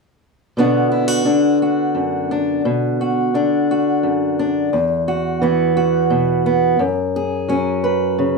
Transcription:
0.57 1.26 B2 soft
0.57 1.24 D3 soft
0.57 4.08 B3 soft
0.57 1.25 D4 soft
0.57 0.91 F#4 soft
0.92 1.08 E4 soft
1.08 1.60 F#4 soft
1.25 3.33 D3 soft
1.25 2.30 D4 soft
1.62 2.61 F#4 soft
1.95 2.60 F#2 soft
2.31 2.61 D4 soft
2.65 3.34 B2 medium
3.01 3.69 F#4 soft
3.34 4.73 D3 soft
3.34 4.38 D4 soft
3.71 4.70 F#4 soft
4.03 4.68 F#2 soft
4.39 4.69 D4 soft
4.73 6.79 E2 medium
5.08 5.76 F#4 soft
5.42 6.76 E3 soft
5.42 6.45 B3 soft
5.77 6.76 F#4 soft
6.10 6.76 B2 soft
6.46 6.80 B3 soft
6.79 8.37 F#2 medium
7.16 7.83 G#4 soft
7.48 8.37 F#3 soft
7.48 8.37 C#4 soft
7.84 8.37 B4 soft
8.18 8.37 C#3 soft

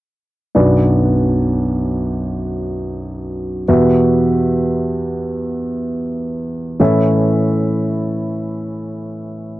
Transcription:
0.55 3.64 B1 soft
0.55 3.64 F#2 soft
0.55 3.63 B3 soft
0.55 3.63 D4 soft
0.55 3.64 F#4 soft
0.55 3.64 D5 soft
3.68 6.76 E2 soft
3.68 6.76 B2 soft
3.68 6.76 B3 soft
3.68 6.76 F#4 soft
3.68 6.76 G4 soft
3.68 6.77 E5 soft
6.80 9.59 A2 soft
6.80 9.59 E3 soft
6.80 9.59 C#4 soft
6.80 9.59 E4 soft
6.80 9.59 A4 soft
6.80 9.59 E5 medium

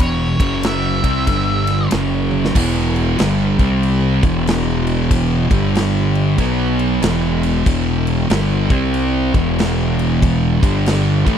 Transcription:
0.00 0.35 E1 medium
0.00 0.38 E2 medium
0.00 0.39 B2 medium
0.00 0.39 E3 medium
0.00 0.66 C#5 medium
0.00 kick loud
0.00 ride loud
0.39 0.99 F#1 medium
0.39 1.02 F#2 medium
0.39 1.03 C#3 medium
0.39 1.03 F#3 medium
0.39 kick loud
0.39 ride medium
0.63 1.89 E5 loud
0.63 snare loud
0.63 ride loud
1.04 1.26 C2 medium
1.04 1.27 C3 loud
1.04 1.27 G3 medium
1.04 1.27 C4 loud
1.04 kick loud
1.04 ride medium
1.27 1.87 G1 medium
1.27 1.90 G2 medium
1.27 1.91 D3 loud
1.27 1.91 G3 loud
1.27 kick medium
1.27 ride medium
1.67 snare soft
1.67 ride medium
1.91 2.52 F#1 loud
1.91 2.54 F#2 medium
1.91 2.54 C#3 medium
1.91 2.55 F#3 loud
1.91 snare loud
1.91 ride medium
2.31 high tom medium
2.45 snare medium
2.55 3.15 E1 loud
2.55 3.18 E2 medium
2.55 3.19 B2 loud
2.55 3.19 E3 loud
2.55 kick loud
2.55 crash loud
2.55 crash medium
2.96 crash medium
3.19 3.57 G1 medium
3.19 3.58 G2 loud
3.19 3.58 D3 medium
3.19 3.59 G3 loud
3.19 snare loud
3.19 crash medium
3.59 4.19 C2 medium
3.59 4.22 C3 loud
3.59 4.22 G3 loud
3.59 4.23 C4 loud
3.59 kick loud
3.59 crash medium
3.83 crash medium
4.23 5.47 E1 medium
4.23 5.50 E2 medium
4.23 5.50 B2 medium
4.23 5.50 E3 medium
4.23 kick loud
4.23 crash medium
4.47 snare loud
4.47 crash medium
4.87 crash medium
5.11 kick loud
5.11 crash medium
5.51 6.35 G1 medium
5.51 6.38 G2 medium
5.51 6.38 D3 medium
5.51 6.39 G3 medium
5.51 kick loud
5.51 crash medium
5.75 snare loud
5.75 crash medium
6.15 crash medium
6.38 6.98 B1 loud
6.38 7.02 B2 loud
6.38 7.02 F#3 loud
6.38 7.03 B3 loud
6.38 kick medium
6.38 crash medium
6.79 crash medium
7.02 7.62 E1 loud
7.02 7.66 E2 medium
7.02 7.66 B2 loud
7.02 7.67 E3 loud
7.02 snare loud
7.02 crash medium
7.43 crash medium
7.66 8.26 E1 medium
7.66 8.30 E2 loud
7.66 8.30 B2 loud
7.66 8.31 E3 loud
7.66 kick loud
7.66 crash medium
8.07 crash medium
8.30 8.67 G1 loud
8.30 8.69 G2 medium
8.30 8.69 D3 medium
8.30 8.69 G3 loud
8.30 snare loud
8.30 crash medium
8.70 9.30 C2 loud
8.70 9.33 C3 loud
8.70 9.33 G3 loud
8.70 9.34 C4 loud
8.70 kick loud
8.70 crash medium
8.94 crash medium
9.34 10.58 E1 loud
9.34 10.61 E2 medium
9.34 10.62 B2 medium
9.34 10.62 E3 medium
9.34 kick loud
9.34 crash medium
9.59 snare loud
9.59 crash medium
9.99 crash medium
10.22 kick loud
10.22 crash medium
10.62 11.22 G1 medium
10.62 11.25 G2 medium
10.62 11.26 D3 medium
10.62 11.26 G3 loud
10.62 kick loud
10.62 crash medium
10.86 snare loud
10.86 crash medium
11.26 11.37 A1 medium
11.26 11.37 A2 loud
11.26 11.37 E3 loud
11.26 11.37 A3 loud
11.26 kick loud
11.26 crash medium

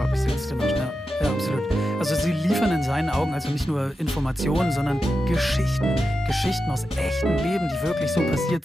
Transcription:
0.00 0.27 C2 medium
0.00 0.15 D#5 medium
0.13 0.34 G4 medium
0.28 0.74 D2 medium
0.28 kick soft
0.28 snare medium
0.28 hi-hat pedal medium
0.32 0.61 A#4 medium
0.59 0.74 G3 medium
0.59 0.74 C4 medium
0.59 0.74 D4 medium
0.59 0.74 D#4 medium
0.59 0.74 A#4 medium
0.59 0.81 D5 loud
0.59 snare soft
0.75 1.22 D#2 medium
0.75 brush sweep soft
0.75 kick soft
0.75 snare soft
0.80 1.09 D#5 medium
1.07 1.30 D5 medium
1.07 snare soft
1.22 1.69 G2 medium
1.22 1.51 G3 medium
1.22 1.52 C4 medium
1.22 1.52 D4 medium
1.22 1.52 D#4 medium
1.22 1.52 A#4 medium
1.22 kick soft
1.22 snare medium
1.22 hi-hat pedal soft
1.28 1.56 C5 medium
1.57 1.77 A#4 medium
1.70 2.16 G#2 medium
1.70 1.99 G#3 medium
1.70 1.99 C4 medium
1.70 1.99 D#4 medium
1.70 1.99 F#4 medium
1.70 1.99 A#4 medium
1.70 brush sweep soft
1.70 kick soft
1.70 snare soft
1.76 2.05 C5 medium
2.05 2.24 D5 medium
2.18 2.64 F#2 medium
2.18 kick soft
2.18 snare medium
2.18 hi-hat pedal medium
2.23 2.53 D#5 medium
2.49 2.64 G#3 medium
2.49 2.64 C4 medium
2.49 2.64 D#4 medium
2.49 2.64 F#4 medium
2.49 2.64 G#4 medium
2.49 2.72 F5 loud
2.49 snare soft
2.65 3.11 D#2 medium
2.65 brush sweep soft
2.65 kick soft
2.65 snare soft
2.70 3.63 F#5 medium
3.12 3.28 F2 medium
3.12 kick soft
3.12 snare medium
3.12 hi-hat pedal medium
3.28 3.44 D#2 medium
3.44 3.59 C2 medium
3.44 snare soft
3.60 3.89 G2 medium
3.60 brush sweep medium
3.60 kick soft
3.60 snare soft
3.92 muted upright bass stroke soft
4.07 4.53 G1 medium
4.07 kick soft
4.07 snare medium
4.07 hi-hat pedal soft
4.39 4.53 G3 medium
4.39 4.53 B3 medium
4.39 4.53 D4 medium
4.39 4.53 F4 medium
4.39 4.54 A#4 medium
4.39 snare soft
4.55 5.01 A#1 medium
4.55 brush sweep soft
4.55 kick soft
4.55 snare medium
4.59 4.87 F5 medium
4.89 5.08 G#4 medium
5.02 5.48 B1 loud
5.02 5.30 G3 medium
5.02 5.30 B3 medium
5.02 5.30 D4 soft
5.02 5.30 F4 medium
5.02 5.30 G4 medium
5.02 kick soft
5.02 snare medium
5.02 hi-hat pedal medium
5.06 5.36 B4 medium
5.33 5.55 D5 medium
5.33 snare soft
5.49 5.95 C2 medium
5.49 brush sweep soft
5.49 kick soft
5.49 snare soft
5.53 5.82 D#5 medium
5.80 5.95 G3 medium
5.80 5.95 C4 medium
5.80 5.95 D4 medium
5.80 5.95 D#4 medium
5.80 5.95 A#4 medium
5.80 6.02 E5 medium
5.96 6.42 G#1 loud
5.96 6.29 F5 medium
5.96 kick soft
5.96 snare medium
5.96 hi-hat pedal medium
6.28 6.49 G5 loud
6.28 snare soft
6.43 6.89 A1 medium
6.43 brush sweep medium
6.43 kick soft
6.43 snare medium
6.48 6.77 F#5 medium
6.77 6.93 A4 medium
6.90 7.37 C#2 medium
6.90 kick soft
6.90 snare medium
6.90 hi-hat pedal medium
6.96 7.24 C#5 medium
7.22 7.37 G#3 medium
7.22 7.37 C4 medium
7.22 7.37 D4 medium
7.22 7.37 F4 medium
7.22 7.37 G#4 medium
7.22 7.44 E5 medium
7.37 7.84 D2 medium
7.37 brush sweep soft
7.37 kick soft
7.37 snare soft
7.43 7.73 F5 loud
7.72 7.92 D#5 medium
7.85 8.32 F2 medium
7.85 hi-hat pedal medium
7.85 mid tom soft
7.90 8.19 D5 medium
8.01 high tom medium
8.16 8.31 B3 medium
8.16 8.31 D4 medium
8.16 8.31 D#4 medium
8.16 8.31 F4 medium
8.16 8.31 G4 medium
8.16 8.33 C#5 medium
8.16 high tom medium
8.33 8.59 G2 medium
8.33 mid tom medium
8.37 8.55 B4 medium
8.48 mid tom medium

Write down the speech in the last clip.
habe ich es Ganz jetzt genau, verstanden. Ja. ja, absolut. Ja. Also sie liefern in seinen Augen also nicht nur Informationen, sondern Geschichten. Geschichten aus echten Leben, die wirklich so passiert